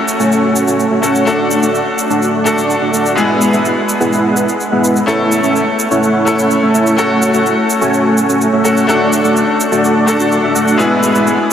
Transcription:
Already playing: A3 C#4 F#4 A4, downlifter
0.08 shaker
0.19 A3 C#4 F#4 C#5 G#5, shaker
0.32 shaker
0.56 shaker
0.67 A3 C#4 F#4 C#5 G#5, shaker
0.80 shaker
0.91 A3 C#4 F#4 C#5 E5
1.02 A3 C#4 F#4 A4 C#5 F#5, shaker
1.15 shaker
1.25 A3 D4 F#4 A4 F#5, shaker
1.51 shaker
1.62 A3 D4 F#4 D5 F#5, shaker
1.75 shaker
1.99 shaker
2.10 A3 D4 F#4 D5 A5, shaker
2.22 shaker
2.44 A3 D4 F#4 A4, shaker
2.57 A3 D4 F#4 D5 A5, shaker
2.70 shaker
2.81 A3 D4 F#4 D5 E5
2.93 A3 D4 F#4 D5 F#5, shaker
3.06 shaker
3.15 G#3 B3 E4 G#4 B4 E5, shaker
3.41 shaker
3.53 G#3 B3 E4 B4 E5, shaker
3.65 shaker
3.89 shaker
4.00 G#3 B3 E4 B4 F#5, shaker
4.13 shaker
4.37 shaker
4.49 shaker
4.60 shaker
4.72 G#3 B3 E4 B4 F#5
4.84 shaker
4.96 shaker
5.06 A3 C#4 E4 A4 C#5 E5, shaker
5.32 shaker
5.43 A3 C#4 E4 C#5 E5, shaker
5.56 shaker
5.79 shaker
5.91 A3 C#4 E4 C#5 F#5, shaker
6.03 shaker
6.25 A3 C#4 E4 A4, shaker
6.38 A3 C#4 E4 C#5 F#5, shaker
6.51 shaker
6.62 A3 C#4 E4 C#5 E5
6.74 A3 C#4 E4 C#5 E5, shaker
6.87 shaker
6.97 A3 C#4 F#4 A4 C#5 F#5, shaker
7.22 shaker
7.33 A3 C#4 F#4 C#5 F#5, shaker
7.46 shaker
7.70 shaker
7.81 A3 C#4 F#4 C#5 G#5, shaker
7.94 shaker
8.18 shaker
8.29 A3 C#4 F#4 C#5 G#5, shaker
8.41 shaker
8.53 A3 C#4 F#4 C#5 E5
8.64 A3 C#4 F#4 A4 C#5 F#5, shaker
8.77 shaker
8.87 A3 D4 F#4 A4 D5 F#5, riser, shaker
9.13 shaker
9.24 A3 D4 F#4 D5 F#5, shaker
9.37 shaker
9.60 shaker
9.72 A3 D4 F#4 D5 A5, shaker
9.84 shaker
10.06 A3 D4 F#4 A4, shaker
10.19 A3 D4 F#4 D5 A5, shaker
10.32 shaker
10.43 A3 D4 F#4 D5 E5
10.55 A3 D4 F#4 D5 F#5, shaker
10.68 shaker
10.77 G#3 B3 E4 G#4 B4 E5, shaker
11.03 shaker
11.14 G#3 B3 E4 B4 E5, shaker
11.27 shaker

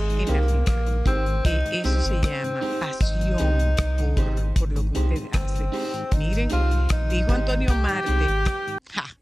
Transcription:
Already playing: G#1 G#3
0.10 G#2 D#3, closed hi-hat
0.27 C2 G#3 A#3 C4 D#4 G4 C5, closed hi-hat
0.48 G#2 D#3, closed hi-hat
0.66 A#1 A#3, kick, cross-stick, closed hi-hat
0.87 G#2 D#3, muted clean electric guitar stroke, closed hi-hat
1.05 G#1 G#3 C4 D#4 G4 C5, kick, closed hi-hat
1.26 G#2 D#3, closed hi-hat
1.45 C2 D#4, kick, closed hi-hat
1.65 G#2 D#3, muted clean electric guitar stroke, closed hi-hat
1.84 C2 G#3 C4 D#4 G4 C5, closed hi-hat
2.05 G#1, closed hi-hat
2.23 C4, kick, cross-stick, closed hi-hat
2.43 G#2 D#3, closed hi-hat
2.61 G#3 C4 D#4 G4 C5, open hi-hat
2.83 closed hi-hat
3.01 G#1 D#4, kick, closed hi-hat
3.21 G#2 D#3, closed hi-hat
3.38 C2 G#3 C4 D#4 G4 C5, closed hi-hat
3.59 G#2 D#3, closed hi-hat
3.77 C2, kick, cross-stick, closed hi-hat
3.98 G#2 D#3, muted clean electric guitar stroke, closed hi-hat
4.17 G#1 G#3 C4 D#4 G4 C5, kick, closed hi-hat
4.37 G#2 D#3, closed hi-hat
4.56 G#1, kick, closed hi-hat
4.76 G#2 D#3, muted clean electric guitar stroke, closed hi-hat
4.95 C2 G#3 C4 D#4 G4 C5, closed hi-hat
5.16 G#2 D#3, closed hi-hat
5.33 G1 C4, kick, cross-stick, closed hi-hat
5.54 G#2 D#3, closed hi-hat
5.72 G#3 C4 D#4 G4 C5, open hi-hat
5.93 G#2 D#3, muted clean electric guitar stroke, closed hi-hat
6.11 G#1 D#4, kick, closed hi-hat
6.33 G#2 D#3, closed hi-hat
6.50 C2 G#3 C4 D#4 F4 G4 C5, closed hi-hat
6.71 G#2 D#3, closed hi-hat
6.89 A#1 D#4, kick, cross-stick, closed hi-hat
7.10 G#2 D#3, muted clean electric guitar stroke, closed hi-hat
7.29 G#1 G#3 C4 D#4 G4 C5, kick, closed hi-hat
7.49 G#2 D#3, closed hi-hat
7.68 C2 G4, kick, closed hi-hat
7.88 G#2 D#3, muted clean electric guitar stroke, closed hi-hat
8.06 C2 G#3 C4 D#4 G4 C5, closed hi-hat
8.28 G#1, closed hi-hat
8.45 kick, cross-stick, closed hi-hat
8.67 G#2 D#3, closed hi-hat

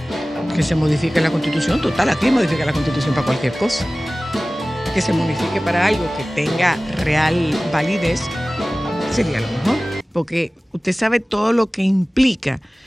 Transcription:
0.08 D2 D3 A3 D4, snare
0.35 mid tom
0.48 floor tom
0.61 E1 E2 B2 E3, kick, ride
0.88 ride
1.15 D2 D3 A3 D4, snare, ride
1.42 C6, ride
1.57 G5
1.68 E1 E2 B2 E3 E5, kick, ride
1.84 D5
1.94 E1 E2 B2 E5, ride
2.10 D5
2.21 D2 D3 A3 D4 C5, snare, ride
2.36 G4
2.48 E1 E2 B2 C5, ride
2.73 E1 E2 B2 E3 D5, kick, ride
3.01 ride
3.26 D2 D3 A3 D4, snare, ride
3.53 C#6, ride
3.79 E1 E2 B2 E3 B5, kick, ride
3.95 C#6
4.06 E1 E2 B2 F#5, ride
4.22 E5
4.33 D2 D3 A3 D4 C#5, snare, ride
4.59 E1 E2 B2 A4, ride
4.85 A1 A2 E3 A3, kick, ride
5.13 ride
5.38 G1 G2 D3 G3, snare, ride
5.66 ride
5.92 D2 D3 A3 D4, kick, ride
6.18 D2 D3 A3, ride
6.45 C3 C4 G4 C5, snare, ride
6.72 D2 D3 A3, ride
6.98 E1 E2 B2 E3, kick, ride
7.25 ride
7.52 D2 D3 A3 D4, snare, ride
7.78 C#6, ride
8.04 E1 E2 B2 E3 B5, kick, ride
8.21 C#6
8.31 E1 E2 B2 F#5, ride
8.48 E5
8.57 D2 D3 A3 D4, snare
8.62 C#5
8.71 kick
8.85 A4, mid tom
8.99 snare
9.11 A1 A2 E3 A3, kick, crash
9.39 ride
9.65 G1 G2 D3 G3 C6, snare, ride
9.80 G5
9.92 C6, ride

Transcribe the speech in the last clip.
que se modifique la constitución. Total, aquí modifica la constitución para cualquier cosa. Que se modifique para algo que tenga real validez sería lo mejor. Porque usted sabe todo lo que implica